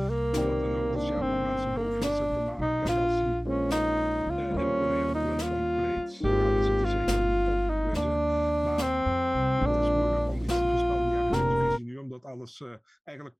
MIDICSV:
0, 0, Header, 1, 6, 480
1, 0, Start_track
1, 0, Tempo, 843882
1, 1627, Time_signature, 4, 2, 24, 8
1, 6707, End_track
2, 0, Start_track
2, 0, Title_t, "Tenor saxophone"
2, 0, Program_c, 0, 66
2, 0, Note_on_c, 0, 55, 79
2, 54, Note_on_c, 0, 58, 67
2, 63, Note_off_c, 0, 55, 0
2, 543, Note_on_c, 0, 62, 70
2, 552, Note_off_c, 0, 58, 0
2, 695, Note_on_c, 0, 60, 73
2, 703, Note_off_c, 0, 62, 0
2, 1008, Note_on_c, 0, 58, 64
2, 1017, Note_off_c, 0, 60, 0
2, 1156, Note_off_c, 0, 58, 0
2, 1160, Note_on_c, 0, 62, 72
2, 1456, Note_off_c, 0, 62, 0
2, 1485, Note_on_c, 0, 63, 68
2, 1624, Note_off_c, 0, 63, 0
2, 1642, Note_on_c, 0, 65, 78
2, 1938, Note_off_c, 0, 65, 0
2, 1979, Note_on_c, 0, 61, 62
2, 2111, Note_off_c, 0, 61, 0
2, 2113, Note_on_c, 0, 63, 80
2, 2447, Note_on_c, 0, 65, 66
2, 2456, Note_off_c, 0, 63, 0
2, 2602, Note_on_c, 0, 61, 72
2, 2610, Note_off_c, 0, 65, 0
2, 2920, Note_off_c, 0, 61, 0
2, 2926, Note_on_c, 0, 63, 62
2, 3084, Note_on_c, 0, 65, 76
2, 3093, Note_off_c, 0, 63, 0
2, 3481, Note_off_c, 0, 65, 0
2, 3552, Note_on_c, 0, 67, 82
2, 3896, Note_on_c, 0, 65, 77
2, 3905, Note_off_c, 0, 67, 0
2, 4378, Note_on_c, 0, 63, 67
2, 4387, Note_off_c, 0, 65, 0
2, 4525, Note_off_c, 0, 63, 0
2, 4529, Note_on_c, 0, 62, 82
2, 5018, Note_on_c, 0, 60, 75
2, 5026, Note_off_c, 0, 62, 0
2, 5495, Note_on_c, 0, 62, 82
2, 5504, Note_off_c, 0, 60, 0
2, 5866, Note_off_c, 0, 62, 0
2, 5975, Note_on_c, 0, 65, 83
2, 6450, Note_on_c, 0, 70, 86
2, 6458, Note_off_c, 0, 65, 0
2, 6707, Note_off_c, 0, 70, 0
2, 6707, End_track
3, 0, Start_track
3, 0, Title_t, "Grand piano"
3, 0, Program_c, 1, 0
3, 0, Control_c, 1, 64, 127
3, 189, Note_on_c, 1, 51, 52
3, 196, Note_on_c, 1, 58, 49
3, 202, Note_on_c, 1, 60, 47
3, 211, Note_on_c, 1, 74, 44
3, 213, Note_on_c, 1, 67, 53
3, 503, Note_off_c, 1, 58, 0
3, 507, Note_off_c, 1, 60, 0
3, 511, Note_on_c, 1, 58, 36
3, 516, Note_on_c, 1, 60, 36
3, 1626, Note_off_c, 1, 51, 0
3, 1628, Note_off_c, 1, 58, 0
3, 1630, Note_off_c, 1, 60, 0
3, 1635, Control_c, 1, 64, 0
3, 1637, Note_off_c, 1, 74, 0
3, 1638, Note_off_c, 1, 67, 0
3, 1731, Control_c, 1, 64, 127
3, 1965, Note_on_c, 1, 56, 42
3, 1967, Note_on_c, 1, 58, 38
3, 1967, Note_on_c, 1, 65, 44
3, 1969, Note_on_c, 1, 72, 38
3, 1972, Note_on_c, 1, 61, 42
3, 2564, Note_on_c, 1, 55, 45
3, 2571, Note_off_c, 1, 58, 0
3, 2579, Note_on_c, 1, 58, 44
3, 2583, Note_off_c, 1, 72, 0
3, 2592, Note_on_c, 1, 72, 39
3, 2594, Note_off_c, 1, 56, 0
3, 2595, Note_off_c, 1, 65, 0
3, 2596, Control_c, 1, 64, 0
3, 2597, Note_off_c, 1, 61, 0
3, 2607, Note_on_c, 1, 61, 41
3, 2621, Note_on_c, 1, 65, 53
3, 2706, Control_c, 1, 64, 127
3, 3528, Note_on_c, 1, 51, 51
3, 3540, Note_off_c, 1, 55, 0
3, 3547, Note_on_c, 1, 56, 47
3, 3548, Note_off_c, 1, 58, 0
3, 3554, Note_off_c, 1, 72, 0
3, 3560, Control_c, 1, 64, 0
3, 3561, Note_off_c, 1, 61, 0
3, 3563, Note_on_c, 1, 58, 44
3, 3568, Note_off_c, 1, 65, 0
3, 3579, Note_on_c, 1, 60, 49
3, 3593, Note_on_c, 1, 65, 55
3, 3655, Control_c, 1, 64, 127
3, 5450, Note_on_c, 1, 50, 39
3, 5458, Note_off_c, 1, 56, 0
3, 5464, Note_off_c, 1, 51, 0
3, 5466, Note_on_c, 1, 56, 35
3, 5476, Note_off_c, 1, 58, 0
3, 5484, Note_on_c, 1, 58, 38
3, 5485, Control_c, 1, 64, 0
3, 5488, Note_off_c, 1, 60, 0
3, 5497, Note_off_c, 1, 65, 0
3, 5497, Note_on_c, 1, 60, 40
3, 5516, Note_on_c, 1, 65, 39
3, 5586, Control_c, 1, 64, 127
3, 6424, Note_off_c, 1, 58, 0
3, 6428, Note_off_c, 1, 60, 0
3, 6433, Note_on_c, 1, 58, 39
3, 6436, Note_on_c, 1, 60, 30
3, 6438, Note_on_c, 1, 62, 38
3, 6445, Note_on_c, 1, 67, 39
3, 6707, Note_off_c, 1, 50, 0
3, 6707, Note_off_c, 1, 56, 0
3, 6707, Note_off_c, 1, 58, 0
3, 6707, Note_off_c, 1, 60, 0
3, 6707, Note_off_c, 1, 62, 0
3, 6707, Note_off_c, 1, 65, 0
3, 6707, Note_off_c, 1, 67, 0
3, 6707, End_track
4, 0, Start_track
4, 0, Title_t, "Upright bass"
4, 0, Program_c, 2, 32
4, 0, Note_on_c, 2, 36, 71
4, 648, Note_off_c, 2, 36, 0
4, 667, Note_on_c, 2, 31, 64
4, 1283, Note_off_c, 2, 31, 0
4, 1307, Note_on_c, 2, 34, 52
4, 1456, Note_off_c, 2, 34, 0
4, 1471, Note_on_c, 2, 35, 59
4, 1618, Note_off_c, 2, 35, 0
4, 1621, Note_on_c, 2, 34, 74
4, 2406, Note_off_c, 2, 34, 0
4, 2424, Note_on_c, 2, 37, 51
4, 2572, Note_off_c, 2, 37, 0
4, 2583, Note_on_c, 2, 39, 63
4, 3371, Note_off_c, 2, 39, 0
4, 3546, Note_on_c, 2, 32, 65
4, 4009, Note_off_c, 2, 32, 0
4, 4023, Note_on_c, 2, 31, 57
4, 4488, Note_off_c, 2, 31, 0
4, 4511, Note_on_c, 2, 39, 62
4, 5131, Note_off_c, 2, 39, 0
4, 5152, Note_on_c, 2, 41, 52
4, 5303, Note_off_c, 2, 41, 0
4, 5310, Note_on_c, 2, 36, 57
4, 5462, Note_off_c, 2, 36, 0
4, 5468, Note_on_c, 2, 34, 78
4, 6408, Note_off_c, 2, 34, 0
4, 6429, Note_on_c, 2, 29, 66
4, 6707, Note_off_c, 2, 29, 0
4, 6707, End_track
5, 0, Start_track
5, 0, Title_t, "Muted upright bass strokes"
5, 3391, Note_on_c, 9, 29, 35
5, 3448, Note_off_c, 9, 29, 0
5, 6707, End_track
6, 0, Start_track
6, 0, Title_t, "Drums"
6, 192, Note_on_c, 9, 38, 38
6, 192, Note_on_c, 9, 44, 51
6, 249, Note_off_c, 9, 38, 0
6, 249, Note_off_c, 9, 44, 0
6, 669, Note_on_c, 9, 25, 33
6, 1146, Note_on_c, 9, 38, 36
6, 1146, Note_on_c, 9, 44, 46
6, 1203, Note_off_c, 9, 38, 0
6, 1203, Note_off_c, 9, 44, 0
6, 1625, Note_off_c, 9, 25, 0
6, 1625, Note_on_c, 9, 25, 32
6, 1625, Note_on_c, 9, 38, 23
6, 1682, Note_off_c, 9, 38, 0
6, 2108, Note_on_c, 9, 38, 37
6, 2108, Note_on_c, 9, 44, 47
6, 2164, Note_off_c, 9, 38, 0
6, 2164, Note_off_c, 9, 44, 0
6, 2588, Note_off_c, 9, 25, 0
6, 2588, Note_on_c, 9, 25, 29
6, 3064, Note_on_c, 9, 38, 36
6, 3064, Note_on_c, 9, 44, 39
6, 3121, Note_off_c, 9, 38, 0
6, 3121, Note_off_c, 9, 44, 0
6, 3550, Note_off_c, 9, 25, 0
6, 3550, Note_on_c, 9, 25, 31
6, 4026, Note_on_c, 9, 38, 42
6, 4026, Note_on_c, 9, 44, 52
6, 4083, Note_off_c, 9, 38, 0
6, 4083, Note_off_c, 9, 44, 0
6, 4517, Note_off_c, 9, 25, 0
6, 4517, Note_on_c, 9, 25, 29
6, 4517, Note_on_c, 9, 38, 24
6, 4574, Note_off_c, 9, 38, 0
6, 4995, Note_on_c, 9, 38, 36
6, 4995, Note_on_c, 9, 44, 45
6, 5051, Note_off_c, 9, 38, 0
6, 5051, Note_off_c, 9, 44, 0
6, 5479, Note_off_c, 9, 25, 0
6, 5479, Note_on_c, 9, 25, 29
6, 5964, Note_on_c, 9, 38, 38
6, 5964, Note_on_c, 9, 44, 40
6, 6021, Note_off_c, 9, 38, 0
6, 6021, Note_off_c, 9, 44, 0
6, 6443, Note_off_c, 9, 25, 0
6, 6443, Note_on_c, 9, 25, 31
6, 6443, Note_on_c, 9, 38, 23
6, 6500, Note_off_c, 9, 38, 0
6, 6707, Note_off_c, 9, 25, 0
6, 6707, End_track
0, 0, End_of_file